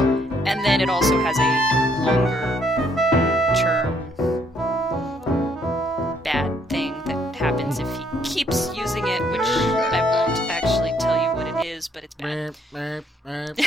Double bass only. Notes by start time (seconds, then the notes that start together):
Already playing: C2
0.31 G1
0.66 C2
1.01 C2
1.36 C2
1.72 C2
1.90 A1
2.07 B1
2.42 B1
2.77 F#1
3.13 E2
3.48 B1
3.84 E2
4.20 E2
4.56 B1
4.92 E2
5.27 E2
5.63 E2
5.99 E2
6.34 F#1
6.70 C#2
7.05 F#1
7.41 B1
7.76 B1
8.12 F#1
8.49 E2
8.85 B1
9.21 E2
9.57 A1
9.92 E1
10.27 A1
10.63 B1
10.98 B1
11.34 B1